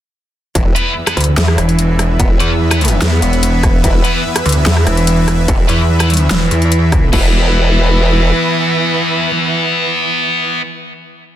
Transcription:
0.55 E1 E3 B3 B4 E5, kick, closed hi-hat
0.66 E2
0.75 E2 B3 E4 B4, closed hi-hat
0.96 E2
1.07 E2 B3 E4 B4, cross-stick, closed hi-hat
1.17 D2 D3, closed hi-hat
1.21 closed hi-hat
1.24 E2, closed hi-hat
1.37 E2 E3, snare, closed hi-hat
1.48 cross-stick
1.58 E1, cross-stick, closed hi-hat
1.69 closed hi-hat
1.79 closed hi-hat
1.99 cross-stick, closed hi-hat
2.19 E1 B3, kick, closed hi-hat
2.30 E3
2.40 E2 E3 B3 E4 B4, closed hi-hat
2.61 E3
2.71 E3 B3 E4 B4, cross-stick, closed hi-hat
2.81 A3, closed hi-hat
2.85 closed hi-hat
2.88 E3, closed hi-hat
3.02 E2 B3, snare, closed hi-hat
3.22 E1, closed hi-hat
3.33 closed hi-hat
3.43 closed hi-hat
3.63 kick, cross-stick, closed hi-hat
3.84 E1 E3, kick, closed hi-hat
3.95 E2
4.04 E2 B3 E4 B4, closed hi-hat
4.25 E2
4.36 E2, cross-stick, closed hi-hat
4.46 D2 D3, closed hi-hat
4.49 closed hi-hat
4.52 E2, closed hi-hat
4.66 E2 E3, snare, closed hi-hat
4.77 cross-stick
4.87 E1, cross-stick, closed hi-hat
4.97 closed hi-hat
5.07 closed hi-hat
5.28 cross-stick, closed hi-hat
5.48 E1 B3, kick, closed hi-hat
5.59 E3
5.69 E2 E3 B3 E4 B4, closed hi-hat
5.89 E3
6.00 E3 B3 E4 B4, cross-stick, closed hi-hat
6.10 D#2 G3, closed hi-hat
6.14 closed hi-hat
6.17 E3, closed hi-hat
6.31 E1 E3, snare, closed hi-hat
6.51 E2, closed hi-hat
6.62 closed hi-hat
6.72 closed hi-hat
6.92 kick, cross-stick, closed hi-hat
7.12 E1 E3 B3 E4 B4 E5, kick, crash

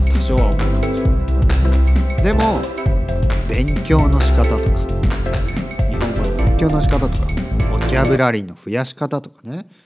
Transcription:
Already playing: G4 C5 E5
0.07 C2, closed hi-hat, cabasa, claves
0.15 snare, cabasa
0.29 G1, cabasa
0.38 C4 E4 G4 B4 E5, kick, open hi-hat, cabasa, claves
0.52 closed hi-hat, cabasa
0.60 C4 E4 G4 B4 E5, clap, cabasa
0.74 closed hi-hat, cabasa
0.83 C4 E4 G4 A4 B4 E5, open hi-hat, cabasa, claves
0.97 C4 E4 G4 B4 E5, closed hi-hat, cabasa
1.05 C2, kick, cabasa
1.20 cabasa
1.28 C2, open hi-hat, cabasa
1.42 kick, closed hi-hat, cabasa
1.51 clap, cabasa
1.65 C4 E4 G4 B4 C5 E5, closed hi-hat, cabasa
1.73 clap, open hi-hat, cabasa
1.87 C2, closed hi-hat, cabasa, claves
1.96 snare, cabasa
2.10 cabasa, claves
2.18 C5 E5, kick, open hi-hat, cabasa
2.32 C2 C4 E4 G4 B4 A5, closed hi-hat, cabasa
2.41 D5 F5, clap, cabasa
2.55 C4 E4 G4 B4 E5, closed hi-hat, cabasa
2.63 E4 C5, open hi-hat, cabasa
2.78 C4 E4 G4 B4 E5, closed hi-hat, cabasa, claves
2.86 F1 C5 E5, kick, cabasa
3.00 cabasa
3.08 F1 C5 E5, open hi-hat, cabasa
3.23 kick, closed hi-hat, cabasa
3.31 clap, cabasa
3.45 closed hi-hat, cabasa
3.54 kick, open hi-hat, cabasa
3.68 F1, closed hi-hat, cabasa, claves
3.76 snare, cabasa
3.90 C2, cabasa
3.99 C4 F4 G4 A4 E5, kick, open hi-hat, cabasa, claves
4.13 closed hi-hat, cabasa
4.21 C4 F4 G4 A4 E5, clap, cabasa
4.35 closed hi-hat, cabasa
4.44 C4 F4 G4 A4 C5 E5, open hi-hat, cabasa, claves
4.58 C4 F4 G4 A4 E5, closed hi-hat, cabasa
4.66 F1, kick, cabasa
4.81 closed hi-hat, cabasa
4.89 F1, open hi-hat, cabasa
5.03 kick, snare, closed hi-hat, cabasa
5.11 clap, cabasa
5.26 C4 F4 G4 A4 C5 E5, closed hi-hat, cabasa
5.34 kick, clap, open hi-hat, cabasa
5.48 F1, closed hi-hat, cabasa, claves
5.57 snare, cabasa
5.71 cabasa, claves
5.79 C5 E5, kick, open hi-hat, cabasa
5.93 F1 C4 F4 G4 A4 E5, closed hi-hat, cabasa
6.02 F4 D5, clap, cabasa
6.16 F1 C4 F4 G4 A4 E5, closed hi-hat, cabasa
6.24 F1 G4 B4, open hi-hat, cabasa
6.38 A1 C4 E4 F4 A4 D5, closed hi-hat, cabasa, claves
6.47 D1 G4 D5 F5, kick, cabasa
6.61 cabasa
6.69 D1 D5 F5, open hi-hat, cabasa
6.84 kick, closed hi-hat, cabasa
6.92 clap, cabasa
7.06 closed hi-hat, cabasa
7.15 kick, open hi-hat, cabasa
7.29 D1, closed hi-hat, cabasa, claves
7.37 snare, cabasa
7.51 A1, cabasa
7.60 C4 E4 F4 A4 D5, kick, open hi-hat, cabasa, claves
7.74 closed hi-hat, cabasa
7.82 C4 E4 F4 A4 D5, clap, cabasa
7.96 closed hi-hat, cabasa
8.04 C4 E4 F4 A4 D5, open hi-hat, cabasa, claves

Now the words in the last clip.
多少は思うかもしれない。ね、でも勉強の仕方とか、ね、日本語の勉強の仕方とかボキャブラリーの増やし方とかね。